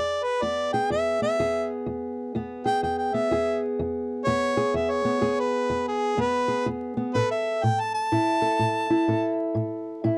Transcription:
Already playing: E2 G#4 D5
0.23 B4
0.42 E2 B3 D5
0.73 G#4 G5
0.90 E2 E5
1.22 B3 E5
1.40 E2 G#4
1.86 E2
2.35 E2 B3
2.65 G#4 G5
2.83 E2 G5
2.98 G5
3.14 B3 E5
3.31 E2 G#4
3.79 E2
4.25 E2 B3 C#5
4.57 G#4
4.74 E2 E5
4.91 C#5
5.05 B3
5.21 E2 G#4
5.40 B4
5.70 E2
5.88 G#4
6.17 E2 B3 B4
6.48 G#4
6.66 E2
6.97 B3
7.14 A2 A4 B4
7.31 E5
7.63 A2 G5
7.80 A5
7.94 A5
8.12 A2 E4
8.42 A4
8.59 A2
8.90 E4
9.08 A2 A4
9.55 A2
10.04 A2 E4

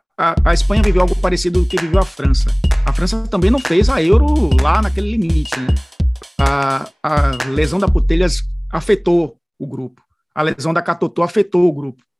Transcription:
0.37 F1, kick
0.53 closed hi-hat
0.61 open hi-hat
0.76 F1, kick, closed hi-hat, claves
0.84 clap
1.00 finger snap, closed hi-hat
1.08 open hi-hat
1.23 closed hi-hat
1.47 closed hi-hat
1.55 kick, open hi-hat
1.70 closed hi-hat, claves
1.78 clap
1.94 F1, closed hi-hat, claves
2.02 open hi-hat
2.17 closed hi-hat
2.25 F1, kick
2.41 closed hi-hat
2.48 open hi-hat
2.64 F1, kick, closed hi-hat, claves
2.72 clap
2.87 finger snap, closed hi-hat
2.95 open hi-hat
3.11 closed hi-hat
3.34 closed hi-hat
3.42 kick, open hi-hat
3.58 closed hi-hat, claves
3.66 clap
3.81 F1, kick, closed hi-hat
3.89 open hi-hat
4.05 closed hi-hat
4.12 C2, kick
4.28 closed hi-hat
4.36 open hi-hat
4.51 C2, kick, closed hi-hat, claves
4.59 clap
4.75 finger snap, closed hi-hat
4.83 open hi-hat
4.98 closed hi-hat
5.22 closed hi-hat
5.30 kick, open hi-hat
5.45 closed hi-hat, claves
5.53 clap
5.69 C2, closed hi-hat, claves
5.76 open hi-hat
5.92 closed hi-hat
6.00 kick
6.16 closed hi-hat
6.23 open hi-hat
6.39 kick, closed hi-hat, claves
6.47 clap
6.62 finger snap, closed hi-hat
6.70 open hi-hat
6.86 closed hi-hat
7.09 closed hi-hat
7.17 kick, open hi-hat
7.33 closed hi-hat, claves
7.41 clap
7.56 kick, closed hi-hat
7.64 open hi-hat
7.80 closed hi-hat
7.87 F1, kick

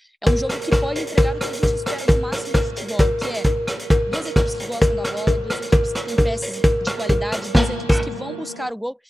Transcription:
0.27 kick, closed hi-hat, cowbell
0.49 cross-stick, closed hi-hat
0.61 closed hi-hat
0.72 kick, cross-stick, closed hi-hat, cowbell
0.95 closed hi-hat
1.07 closed hi-hat
1.17 kick, closed hi-hat, cowbell
1.41 cross-stick, closed hi-hat
1.53 closed hi-hat
1.63 kick, closed hi-hat, cowbell
1.86 cross-stick, closed hi-hat
1.98 closed hi-hat
2.08 kick, closed hi-hat, cowbell
2.32 cross-stick, closed hi-hat
2.45 closed hi-hat
2.54 kick, cross-stick, closed hi-hat, cowbell
2.76 closed hi-hat
2.88 closed hi-hat
2.99 kick, closed hi-hat, cowbell
3.21 cross-stick, closed hi-hat
3.34 closed hi-hat
3.44 kick, closed hi-hat, cowbell
3.67 cross-stick, closed hi-hat
3.79 closed hi-hat
3.90 kick, closed hi-hat, cowbell
4.13 cross-stick, closed hi-hat
4.25 closed hi-hat
4.36 kick, cross-stick, closed hi-hat, cowbell
4.60 closed hi-hat
4.72 closed hi-hat
4.82 kick, closed hi-hat, cowbell
5.04 cross-stick, closed hi-hat
5.17 closed hi-hat
5.27 kick, closed hi-hat, cowbell
5.50 cross-stick, closed hi-hat
5.62 closed hi-hat
5.72 kick, closed hi-hat, cowbell
5.95 cross-stick, closed hi-hat
6.08 closed hi-hat
6.18 kick, closed hi-hat, cowbell
6.42 closed hi-hat
6.53 closed hi-hat
6.64 kick, closed hi-hat, cowbell
6.87 cross-stick, closed hi-hat
6.99 closed hi-hat
7.09 kick, closed hi-hat, cowbell
7.32 cross-stick, closed hi-hat
7.44 closed hi-hat
7.55 kick, snare, cowbell
7.89 kick, crash, cowbell

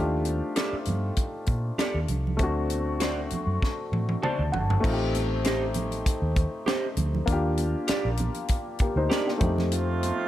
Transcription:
Already playing: D#2 A3 D4 D#4 F4 G4 C5
0.25 closed hi-hat, high conga
0.56 G4 A4 D5, snare, closed hi-hat, muted conga
0.73 muted fingered electric bass stroke
0.85 G2, closed hi-hat, muted conga, high conga, low conga
1.16 kick, closed hi-hat
1.46 A#2, kick, closed hi-hat
1.78 G4 A4 D5, snare, closed hi-hat, high conga
1.94 D#2
2.08 C2, closed hi-hat, low conga
2.27 low conga
2.37 D2 A3 C4 D4, kick, closed hi-hat
2.43 F#4
2.70 closed hi-hat, high conga
3.00 F#4 C5 D5, snare, closed hi-hat, muted conga
3.30 muted fingered electric bass stroke, closed hi-hat, high conga, low conga
3.47 F#2
3.62 kick, snare, muted conga
3.92 A2, high tom
4.09 high tom
4.23 F#4 C5 D5 A5, mid tom, muted conga, high conga
4.39 D2
4.52 G1 F#5, floor tom, low conga
4.70 floor tom, low conga
4.80 A1 A3 C4 D#4, kick
4.84 F4, crash, muted conga
4.93 G4
5.15 C5, closed hi-hat, muted conga, high conga
5.44 G4 C5 D#5, snare, closed hi-hat, muted conga
5.74 closed hi-hat, high conga, low conga
5.92 closed hi-hat
6.06 muted fingered electric bass stroke, kick, closed hi-hat, muted conga
6.22 D#2
6.36 kick, closed hi-hat
6.66 G4 C5 D#5, snare, closed hi-hat, high conga
6.97 D2, closed hi-hat, muted conga, low conga
7.15 low conga
7.26 D#2 A#3 D4, kick, closed hi-hat
7.30 F4 G4
7.57 closed hi-hat, muted conga, high conga
7.88 G4 A#4 D5, muted fingered electric bass stroke, snare, closed hi-hat
8.05 A#1
8.17 closed hi-hat, muted conga, high conga, low conga
8.34 closed hi-hat
8.48 kick, closed hi-hat, muted conga
8.79 A#3 G4, muted fingered electric bass stroke, kick, closed hi-hat
8.96 D2 D#4 C5
9.10 D4 G4 A#4 D5, snare, closed hi-hat, high conga
9.27 A#3 G4, snare
9.38 F2 A3 C4 D#4, kick, closed hi-hat
9.42 G4, low conga
9.58 snare, low conga
9.72 F3 A3 C4 F4, closed hi-hat
10.03 closed hi-hat, high conga

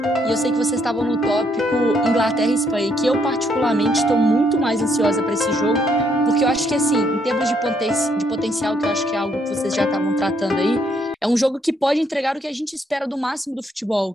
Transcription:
0.04 C4 F5
0.15 E5
0.29 D4
0.77 E4
1.01 D4
1.23 E4 G4
1.59 B4
1.72 D4
1.95 D4 F5
2.06 E5
2.19 D4
2.67 E4
2.91 D4
3.14 E4 G4
3.50 A4
3.62 D4
3.85 D4 G5
3.97 F5
4.09 D4
4.57 E4
4.81 D4
5.04 E4 A4
5.40 C5
5.52 D4
5.75 D4 G5
5.87 F5
6.00 D4
6.47 E4
6.71 D4
6.95 A4
7.31 C5
7.41 F5
7.66 D5
7.89 D4 E5
8.38 E4
8.61 D4
8.83 E4 D5
9.33 C4
9.57 C4
9.73 D5
9.78 D4 C5
10.28 E4
10.50 D4 G4
10.76 E4

